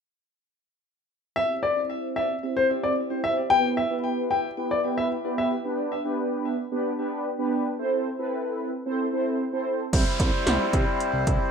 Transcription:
1.36 analog polysynth C4 E4 G4 C5, grand piano E5
1.63 grand piano D5
1.76 analog polysynth C4 E4 G4 C5
2.16 grand piano E5
2.43 analog polysynth C4 E4 G4 C5
2.57 grand piano C5
2.70 analog polysynth C4 E4 G4 C5
2.83 grand piano D5
3.10 analog polysynth C4 E4 G4 C5
3.24 grand piano E5
3.50 analog polysynth B3 E4 G4 B4, grand piano G5
3.77 grand piano E5
3.90 analog polysynth B3 E4 G4 B4
4.31 grand piano G5
4.57 analog polysynth B3 E4 G4 B4
4.71 grand piano D5
4.84 analog polysynth B3 E4 G4 B4
4.98 grand piano E5
5.24 analog polysynth B3 E4 G4 B4
5.38 grand piano E5
5.64 analog polysynth B3 D4 G4 B4
6.05 analog polysynth B3 D4 G4 B4
6.72 analog polysynth B3 D4 G4 B4
6.99 analog polysynth B3 D4 G4 B4
7.39 analog polysynth B3 D4 G4 B4
7.79 analog polysynth C4 E4 A4 C5
8.19 analog polysynth C4 E4 A4 B4
8.86 analog polysynth C4 E4 A4 C5
9.13 analog polysynth C4 E4 A4 C5
9.53 analog polysynth C4 E4 A4 C5
9.93 analog synth bass C2, accordion G3 C4 E4 C5, kick, closed hi-hat, crash, downlifter
10.20 analog synth bass C2, kick, closed hi-hat
10.47 analog synth bass C2, snare, closed hi-hat
10.73 analog synth bass C3, kick, closed hi-hat
11.00 closed hi-hat
11.13 analog synth bass C2
11.27 analog synth bass C2, kick, closed hi-hat

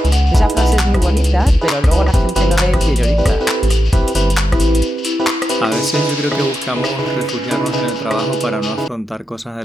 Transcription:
0.05 analog synth bass C#2, closed hi-hat, shekere
0.12 vibraphone F#5, cross-stick, open hi-hat, shekere
0.26 vibraphone F#5, shekere
0.34 analog synth bass C#2, fm electric piano D#4 E4 G#4 B4, kick, closed hi-hat, shekere
0.50 closed hi-hat
0.57 analog synth bass B1, fm electric piano D#4 E4 G#4 B4, vibraphone F#5, open hi-hat, shekere
0.71 vibraphone F#5, closed hi-hat, shekere
0.79 clap, shekere
0.94 fm electric piano D#4 E4 G#4 B4, kick, cross-stick, closed hi-hat
1.02 analog synth bass C#2, open hi-hat, shekere
1.16 closed hi-hat, shekere
1.24 closed hi-hat, shekere
1.40 shekere
1.47 analog synth bass C#2, kick, open hi-hat, shekere
1.61 fm electric piano D#4 E4 G#4 B4, shekere
1.69 clap, shekere
1.84 analog synth bass C#2, kick, cross-stick, closed hi-hat, shekere
1.91 fm electric piano D#4 E4 G#4 B4, open hi-hat, shekere
2.06 cross-stick, shekere
2.14 analog synth bass A1, fm electric piano C4 E4 G4 B4, kick, closed hi-hat, shekere
2.29 closed hi-hat
2.36 analog synth bass G1, fm electric piano C4 E4 G4 B4, vibraphone C5, open hi-hat, shekere
2.51 vibraphone C5, closed hi-hat, shekere
2.58 clap, shekere
2.73 fm electric piano C4 E4 G4 B4, kick, cross-stick, closed hi-hat
2.81 analog synth bass A1, open hi-hat, shekere
2.96 closed hi-hat, shekere
3.03 vibraphone D5, closed hi-hat, shekere
3.18 fm electric piano C4 E4 G4 B4, shekere
3.26 analog synth bass A1, vibraphone A4, kick, cross-stick, open hi-hat, shekere
3.40 fm electric piano C4 E4 G4 B4, vibraphone A4, shekere
3.48 fm electric piano C4 E4 G4 B4, vibraphone G4, clap, shekere
3.63 analog synth bass A1, vibraphone G4, closed hi-hat, shekere
3.70 cross-stick, open hi-hat, shekere
3.85 shekere
3.92 analog synth bass A1, fm electric piano C4 E4 G4 B4, kick, closed hi-hat, shekere
4.07 closed hi-hat, shekere
4.15 analog synth bass G1, fm electric piano C4 E4 G4 B4, open hi-hat, shekere
4.30 closed hi-hat, shekere
4.37 clap, shekere
4.52 fm electric piano C4 E4 G4 B4, vibraphone E4, kick, cross-stick, closed hi-hat, shekere
4.60 analog synth bass A1, vibraphone E4, open hi-hat, shekere
4.75 closed hi-hat, shekere
4.82 closed hi-hat, shekere
4.98 shekere
5.04 vibraphone E4, open hi-hat, shekere
5.20 fm electric piano C4 E4 G4 B4, shekere
5.27 clap, shekere
5.42 cross-stick, closed hi-hat, shekere
5.49 fm electric piano C4 E4 G4 B4, open hi-hat, shekere
5.64 cross-stick, shekere
5.71 fm electric piano C#3 D#4 E4 G#4 B4, ambient pad C#4, closed hi-hat, crash, downlifter, shekere
5.87 closed hi-hat, shekere
5.94 fm electric piano C#3 D#4 E4 G#4 B4, shekere
6.09 closed hi-hat, shekere
6.17 ambient pad E4, shekere
6.24 ambient pad B4
6.31 fm electric piano C#3 D#4 E4 G#4 B4, cross-stick, shekere
6.39 shekere
6.54 closed hi-hat, shekere
6.61 closed hi-hat, shekere
6.76 fm electric piano C#3 D#4 E4 G#4 B4
6.84 cross-stick, shekere
6.99 fm electric piano C#3 D#4 E4 G#4 B4, shekere
7.06 fm electric piano C#3 D#4 E4 G#4 B4, shekere
7.12 ambient pad G#5
7.21 closed hi-hat
7.29 cross-stick, closed hi-hat, shekere
7.43 shekere
7.51 fm electric piano C#3 D#4 E4 G#4 B4, closed hi-hat, shekere
7.66 closed hi-hat, shekere
7.73 fm electric piano C#3 D#4 E4 G#4 B4, shekere
7.88 closed hi-hat, shekere
7.95 shekere
8.11 fm electric piano C#3 D#4 E4 G#4 B4, cross-stick, closed hi-hat, shekere
8.18 shekere
8.32 closed hi-hat, shekere
8.40 closed hi-hat, shekere
8.63 shekere
8.78 fm electric piano C#3 D#4 E4 G#4 B4, shekere

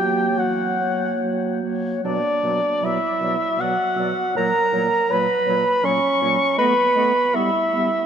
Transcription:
Already playing: french horn F#3, clarinet A#3, bassoon G4, flute C#5, oboe G5
0.38 french horn F#3, bassoon F#4, oboe F#5
0.78 clarinet A#3, flute C#5
1.21 french horn F#3
1.63 clarinet A#3, flute C#5
2.03 french horn B2, clarinet F#3, bassoon D4, flute D5, oboe D5
2.43 french horn B2, clarinet F#3, flute D5
2.82 french horn B2, clarinet F#3, bassoon E4, flute D5, oboe E5
3.20 french horn B2, clarinet F#3, flute D5
3.58 french horn B2, clarinet F#3, bassoon F#4, flute D5, oboe F#5
3.96 french horn B2, clarinet F#3, flute D5
4.35 french horn A#2, clarinet F#3, bassoon A#4, flute C#5, oboe A#5
4.72 french horn A#2, clarinet F#3, flute C#5
5.08 french horn A#2, bassoon B4, flute C#5
5.12 clarinet F#3, oboe B5
5.45 french horn A#2, clarinet F#3, flute C#5
5.83 french horn A#2, clarinet F#3, bassoon C#4, flute C#5, oboe C#6
6.19 french horn A#2, clarinet F#3, flute C#5
6.56 french horn A3, clarinet B3, bassoon B4, flute D#5, oboe B5
6.95 french horn A3, clarinet B3, flute D#5
7.34 french horn G3, clarinet B3, bassoon E4, flute E5, oboe E5
7.73 french horn G3, clarinet B3, flute E5

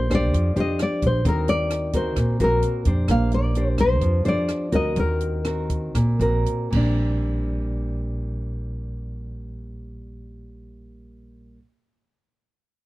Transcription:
Already playing: upright bass A#1, nylon-string guitar A#3 C5
0.10 nylon-string guitar D4 G4 C5, kick, cross-stick, closed hi-hat
0.15 nylon-string guitar D5
0.33 upright bass F2, nylon-string guitar F3, kick, closed hi-hat
0.56 upright bass F2, nylon-string guitar D4 G4 C5, closed hi-hat
0.60 nylon-string guitar D#5
0.79 nylon-string guitar D5, cross-stick, closed hi-hat
1.02 upright bass A#1, kick, closed hi-hat
1.07 nylon-string guitar C5
1.25 upright bass D#2, nylon-string guitar D#3 C4 F#4 A#4, kick, closed hi-hat
1.48 nylon-string guitar D5, closed hi-hat
1.70 cross-stick, closed hi-hat
1.93 nylon-string guitar C4 F#4 A#4 C5, kick, closed hi-hat
2.16 upright bass A#1, nylon-string guitar A#2, kick, cross-stick, closed hi-hat
2.40 upright bass A#1, nylon-string guitar C4 F#4 A#4, closed hi-hat
2.62 closed hi-hat
2.85 upright bass F2, nylon-string guitar D4 G4 C5, kick, closed hi-hat
3.08 upright bass A#1, nylon-string guitar A#3 F5, kick, cross-stick, closed hi-hat
3.31 nylon-string guitar D5, closed hi-hat
3.55 nylon-string guitar D4 G4 C5, closed hi-hat
3.78 nylon-string guitar C5, kick, cross-stick, closed hi-hat
4.01 upright bass F2, nylon-string guitar F3, kick, closed hi-hat
4.25 upright bass F2, nylon-string guitar D4 G4 C5 D5, closed hi-hat
4.49 cross-stick, closed hi-hat
4.72 upright bass D2, nylon-string guitar C4 F#4 A#4 D#5, kick, closed hi-hat
4.96 upright bass D#2, nylon-string guitar D#3 A#4, kick, closed hi-hat
5.21 closed hi-hat
5.45 nylon-string guitar C4 F#4 A#4, cross-stick, closed hi-hat
5.70 kick, closed hi-hat
5.95 upright bass A#1, nylon-string guitar A#2, kick, cross-stick, closed hi-hat
6.19 upright bass A#1, nylon-string guitar C4 F#4 A#4, closed hi-hat
6.46 closed hi-hat
6.70 upright bass A#1, nylon-string guitar A#2 G3, kick, crash
6.75 nylon-string guitar C4 D4

